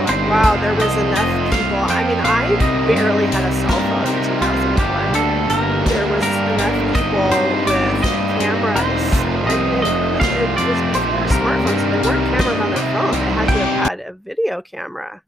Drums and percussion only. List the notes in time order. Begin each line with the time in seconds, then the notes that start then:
0.07 closed hi-hat
0.43 kick, closed hi-hat
0.80 closed hi-hat
1.15 closed hi-hat
1.52 kick, snare, closed hi-hat
1.88 closed hi-hat
2.25 closed hi-hat
2.60 kick, closed hi-hat
2.96 closed hi-hat
3.32 closed hi-hat
3.69 kick, snare, closed hi-hat
4.05 closed hi-hat
4.42 closed hi-hat
4.77 kick, closed hi-hat
5.14 closed hi-hat
5.49 closed hi-hat
5.86 kick, snare, closed hi-hat
6.22 closed hi-hat
6.58 closed hi-hat
6.95 kick, closed hi-hat
7.31 closed hi-hat
7.67 closed hi-hat
8.03 kick, snare, closed hi-hat
8.40 closed hi-hat
8.76 closed hi-hat
9.12 kick, closed hi-hat
9.49 closed hi-hat
9.85 closed hi-hat
10.21 kick, snare, closed hi-hat
10.58 closed hi-hat
10.94 closed hi-hat
11.30 kick, closed hi-hat
11.67 closed hi-hat
12.03 closed hi-hat
12.39 kick, snare, closed hi-hat
12.76 closed hi-hat
13.12 closed hi-hat
13.48 kick, crash
13.85 closed hi-hat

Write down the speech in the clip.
Like, wow, there was enough people. I mean, I barely had a cell phone in 2001. There was enough people with cameras, and it, could, it was before smartphones, so they weren't cameras on their phone. They had to have had a video camera.